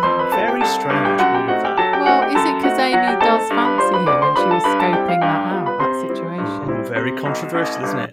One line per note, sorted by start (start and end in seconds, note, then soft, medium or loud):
0.03 0.29 F2 medium
0.03 0.18 C5 medium
0.03 0.18 C6 loud
0.19 0.33 B4 medium
0.19 0.34 B5 medium
0.32 0.49 A3 soft
0.32 0.49 C4 soft
0.32 0.49 F4 soft
0.32 0.47 A4 medium
0.32 0.47 A5 medium
0.48 0.62 G4 medium
0.48 0.62 G5 medium
0.61 0.86 C2 medium
0.61 1.02 A4 medium
0.61 0.96 A5 medium
0.90 1.13 G1 medium
0.90 1.13 G2 medium
1.05 1.19 G4 medium
1.05 1.20 G5 medium
1.19 1.44 F#2 medium
1.19 1.33 F#4 medium
1.19 1.34 F#5 loud
1.35 1.49 G4 medium
1.35 1.49 G5 medium
1.48 1.65 A3 medium
1.48 1.65 C4 soft
1.48 1.65 D#4 medium
1.48 1.62 F#4 medium
1.48 1.63 F#5 medium
1.65 1.78 G4 medium
1.65 1.78 G5 medium
1.78 2.02 F#3 medium
1.78 1.92 A4 medium
1.78 1.92 A5 loud
1.93 2.07 G4 medium
1.93 2.07 G5 medium
2.06 2.22 A3 medium
2.06 2.23 C4 medium
2.06 2.23 D#4 medium
2.06 2.20 F#4 medium
2.06 2.20 F#5 loud
2.22 2.35 G4 medium
2.22 2.36 G5 medium
2.35 2.60 F#2 medium
2.35 2.62 A4 medium
2.35 2.58 A5 medium
2.63 2.79 A3 medium
2.63 2.80 C4 soft
2.63 2.80 D#4 soft
2.63 2.91 F#4 medium
2.63 2.86 F#5 medium
2.92 3.17 F#3 medium
2.92 3.06 F#4 medium
2.92 3.07 F#5 medium
3.08 3.21 G4 medium
3.08 3.21 G5 medium
3.21 3.37 A3 medium
3.21 3.37 C4 medium
3.21 3.37 D#4 medium
3.21 3.61 A4 medium
3.21 3.55 A5 loud
3.50 3.74 G2 medium
3.65 3.79 B4 medium
3.65 3.79 B5 medium
3.78 3.95 G3 medium
3.78 3.95 D4 soft
3.78 3.95 F4 soft
3.78 3.92 C5 medium
3.78 3.93 C6 medium
3.94 4.07 B4 medium
3.94 4.08 B5 medium
4.06 4.31 D2 medium
4.06 4.21 D5 medium
4.06 4.21 D6 medium
4.22 4.36 C5 medium
4.22 4.36 C6 medium
4.36 4.52 G3 medium
4.36 4.52 D4 medium
4.36 4.52 F4 medium
4.36 4.50 B4 medium
4.36 4.50 B5 medium
4.51 4.65 A4 medium
4.51 4.65 A5 medium
4.64 4.89 G2 medium
4.64 4.78 B4 medium
4.64 4.79 B5 medium
4.80 4.93 A4 medium
4.80 4.94 A5 medium
4.93 5.09 G3 medium
4.93 5.09 C4 soft
4.93 5.10 E4 medium
4.93 5.07 G4 medium
4.93 5.08 G5 medium
5.08 5.22 F4 medium
5.08 5.22 F5 medium
5.21 5.47 G2 medium
5.21 5.63 G4 medium
5.21 5.56 G5 medium
5.51 5.67 G3 soft
5.51 5.67 B3 medium
5.51 5.67 F4 medium
5.66 5.80 B4 medium
5.66 5.80 B5 medium
5.80 6.05 C3 medium
5.80 7.80 C5 medium
5.80 7.79 C6 medium
6.09 6.25 G3 soft
6.09 6.25 C4 soft
6.09 6.25 E4 soft
6.38 6.63 G2 medium
6.68 6.83 G3 soft
6.68 6.84 C4 soft
6.68 6.84 E4 medium
6.96 7.21 C3 medium
7.25 7.47 B1 medium
7.25 7.47 B2 medium
7.54 7.76 A1 medium
7.54 7.76 A2 medium
7.83 8.05 G1 medium
7.83 8.05 G2 medium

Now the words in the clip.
seemed very strange. All of that. Well, is it because Amy does fancy him and she was scoping that out, that situation? Ooh, very controversial, isn't it?